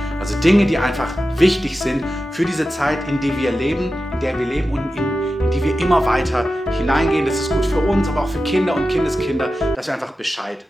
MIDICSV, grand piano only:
0, 0, Header, 1, 2, 480
1, 0, Start_track
1, 0, Key_signature, 1, "major"
1, 0, Tempo, 422238
1, 2291, Time_signature, 7, 2, 24, 8
1, 11085, End_track
2, 0, Start_track
2, 0, Title_t, "Grand piano"
2, 0, Program_c, 0, 0
2, 126, Note_on_c, 0, 62, 56
2, 289, Note_off_c, 0, 62, 0
2, 374, Note_on_c, 0, 62, 64
2, 534, Note_off_c, 0, 62, 0
2, 611, Note_on_c, 0, 59, 57
2, 772, Note_off_c, 0, 59, 0
2, 846, Note_on_c, 0, 59, 65
2, 1009, Note_off_c, 0, 59, 0
2, 1086, Note_on_c, 0, 62, 57
2, 1249, Note_off_c, 0, 62, 0
2, 1335, Note_on_c, 0, 64, 56
2, 1496, Note_off_c, 0, 64, 0
2, 1569, Note_on_c, 0, 66, 57
2, 1894, Note_off_c, 0, 66, 0
2, 2052, Note_on_c, 0, 64, 59
2, 2214, Note_off_c, 0, 64, 0
2, 2300, Note_on_c, 0, 62, 64
2, 2622, Note_off_c, 0, 62, 0
2, 2779, Note_on_c, 0, 66, 61
2, 2939, Note_off_c, 0, 66, 0
2, 3019, Note_on_c, 0, 64, 56
2, 3180, Note_off_c, 0, 64, 0
2, 3259, Note_on_c, 0, 62, 60
2, 3420, Note_off_c, 0, 62, 0
2, 3496, Note_on_c, 0, 62, 55
2, 3658, Note_off_c, 0, 62, 0
2, 3744, Note_on_c, 0, 62, 65
2, 3903, Note_off_c, 0, 62, 0
2, 3982, Note_on_c, 0, 59, 55
2, 4143, Note_off_c, 0, 59, 0
2, 4216, Note_on_c, 0, 59, 60
2, 4379, Note_off_c, 0, 59, 0
2, 4453, Note_on_c, 0, 62, 56
2, 4616, Note_off_c, 0, 62, 0
2, 4682, Note_on_c, 0, 64, 54
2, 4850, Note_off_c, 0, 64, 0
2, 4933, Note_on_c, 0, 66, 58
2, 5259, Note_off_c, 0, 66, 0
2, 5422, Note_on_c, 0, 64, 58
2, 5583, Note_off_c, 0, 64, 0
2, 5654, Note_on_c, 0, 62, 74
2, 5980, Note_off_c, 0, 62, 0
2, 6138, Note_on_c, 0, 59, 65
2, 6301, Note_off_c, 0, 59, 0
2, 6386, Note_on_c, 0, 62, 56
2, 6546, Note_off_c, 0, 62, 0
2, 6615, Note_on_c, 0, 66, 69
2, 6778, Note_off_c, 0, 66, 0
2, 6856, Note_on_c, 0, 64, 61
2, 7181, Note_off_c, 0, 64, 0
2, 7335, Note_on_c, 0, 66, 62
2, 7498, Note_off_c, 0, 66, 0
2, 7579, Note_on_c, 0, 64, 65
2, 7740, Note_off_c, 0, 64, 0
2, 7818, Note_on_c, 0, 62, 62
2, 7980, Note_off_c, 0, 62, 0
2, 8047, Note_on_c, 0, 67, 64
2, 8212, Note_off_c, 0, 67, 0
2, 8285, Note_on_c, 0, 62, 64
2, 8451, Note_off_c, 0, 62, 0
2, 8534, Note_on_c, 0, 64, 68
2, 8697, Note_off_c, 0, 64, 0
2, 8776, Note_on_c, 0, 62, 66
2, 8938, Note_off_c, 0, 62, 0
2, 9011, Note_on_c, 0, 62, 70
2, 9337, Note_off_c, 0, 62, 0
2, 9488, Note_on_c, 0, 59, 62
2, 9652, Note_off_c, 0, 59, 0
2, 9725, Note_on_c, 0, 62, 63
2, 9890, Note_off_c, 0, 62, 0
2, 9967, Note_on_c, 0, 66, 70
2, 10131, Note_off_c, 0, 66, 0
2, 10210, Note_on_c, 0, 64, 65
2, 10535, Note_off_c, 0, 64, 0
2, 10681, Note_on_c, 0, 66, 61
2, 10847, Note_off_c, 0, 66, 0
2, 10923, Note_on_c, 0, 64, 65
2, 11085, Note_off_c, 0, 64, 0
2, 11085, End_track
0, 0, End_of_file